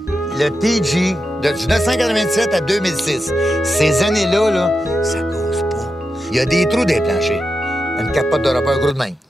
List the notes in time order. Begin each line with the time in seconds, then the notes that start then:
0.06 E2 E3 C#4 G#4
0.31 E4
0.53 E4 G#4
0.76 A4
1.00 B4
1.23 C#4 C#5
1.46 E4 C#5
1.68 E2 G#4 D#5
1.91 E4
2.13 G#4 C#5
2.59 B4
2.82 C#4
3.04 E4
3.27 E2 G#4 B4 C#5
3.43 D#6
3.50 E4
3.61 E4
3.73 G#4 D#5
4.11 F#5
4.19 E5
4.40 C#4
4.63 E4 E5
4.85 E2 G#4 B4
5.09 E4
5.32 G#4 B4
5.54 E4 G#5
6.01 C#4
6.24 E4
6.47 E2 G#4 D#5
6.70 E4
6.93 G#4 E5
7.40 F#5
7.62 C#4
7.85 E4
8.08 E2 G#4 C#5
8.31 E4 F#5
8.54 G#4 C#5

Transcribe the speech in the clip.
Le TG de 1997 à 2006, ces années-là, là, ça cause pas. Il y a des trous des planchers. Une capote de rubber gros de même.